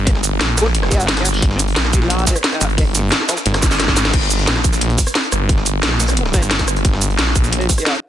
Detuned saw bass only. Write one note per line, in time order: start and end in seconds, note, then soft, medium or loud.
0.00 0.39 G1 loud
0.41 0.90 A#1 loud
0.92 1.41 G1 loud
1.42 1.75 G1 loud
1.76 2.26 A#1 medium
2.61 3.11 G1 loud
3.46 3.95 G1 loud
3.97 4.12 G#1 medium
4.14 4.46 G1 loud
4.47 4.97 A#1 loud
5.32 5.82 G1 loud
5.83 6.33 A#1 loud
6.34 6.83 G1 loud
6.85 7.17 G1 loud
7.19 7.68 A#1 loud